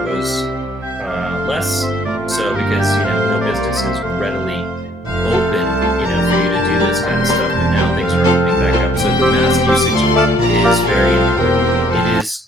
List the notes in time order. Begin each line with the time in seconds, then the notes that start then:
0.06 C2 C3 G3 C4 G4 C5 E5 E6
0.82 E5 G5
1.07 F1 F2 A3 C4 A4 C5 F5 D6
1.32 D4 C6
1.57 G1 G2 A3 C4 D4 F4 D6
1.82 C4 C5 E5 C6
2.05 A1 A2 A3 C4 F4 A#4 D5 F6
2.31 A4 C5
2.55 G1 G2 A#3 D4 G4 A#4 D6
2.79 E5 G5
3.03 A1 A2 A3 C4 F4 A4 C5 F5 C6
3.41 A#4 D5
3.51 C2 C3 G3 A#3 C4 G4 A#4 C5 C6
3.77 G3 C5 E5
4.02 F1 F2 A3 C4 F4 A4 C5 F5 C6
5.06 F1 F2 A3 C4 A4 C5 F5 F6
5.31 A3 F4 A4
5.56 C2 A5
5.81 A3 F4 A4
6.05 F1 F2 G3 D4 G4 A#4 D5 A#5 G6
6.29 G3 G4 A#4 D5 C6
6.54 F1 F2 A5
6.79 G3 G4 A#4 D5 A#5
7.03 E1 E2 C4 A#4 C5 C6
7.29 G3 G4 A#4 C5
7.53 E1 E2 A5
7.76 G3 G4 A#4 C5 G5
8.01 F1 F2 C4 A4 F5 F6
8.24 C4 F4 A4 C5 F5
8.48 C2 A5
8.73 C4 F4 A4 C5
8.97 E1 E2 C4 G4 C5 G5
9.21 C4 G4 C5 E6
9.67 C4 G4 C5 D6 E6
9.92 D2 A3 F4 A4 D5 C6
10.16 A3 A4 D5 A5 F6
10.39 A#1 A#2 G3 F4 A#4 D5 A#5
10.64 A#3 G4 D5 F6
10.88 C2 C3 A3 C4 F4 A4 C5 F5 F6
11.37 E1 E2 A#3 C4 G4 A#4 C5 G5 E6
11.89 F1 F2 A3 C4 F4 A4 C5 A5 F6